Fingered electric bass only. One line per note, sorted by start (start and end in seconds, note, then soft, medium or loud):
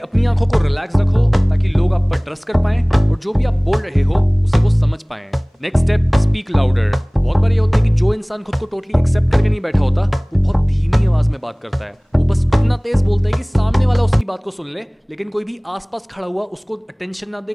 0.15 0.49 F#1 medium
0.54 0.72 F#1 medium
0.94 1.12 F#1 medium
1.15 1.32 A1 medium
1.34 1.69 F#1 medium
1.75 2.09 F#1 loud
2.54 2.89 E1 loud
2.94 3.12 G#1 loud
3.35 3.69 F#1 medium
3.95 4.11 F#1 medium
4.14 4.49 F#1 medium
4.54 4.89 A1 medium
5.74 6.09 E1 loud
6.14 6.31 G#1 medium
6.54 6.89 F#1 loud
7.15 7.31 F#1 medium
7.34 7.69 F#1 medium
7.74 8.08 A1 medium
8.94 9.29 E1 loud
9.33 9.51 G#1 medium
9.74 10.08 F#1 medium
10.35 10.51 F#1 medium
10.54 10.88 F#1 medium
10.93 11.28 A1 medium
12.14 12.49 E1 medium
12.53 12.71 G#1 loud
12.94 13.28 F#1 medium
13.55 13.71 F#1 medium
13.74 14.09 F#1 medium
14.13 14.21 A1 medium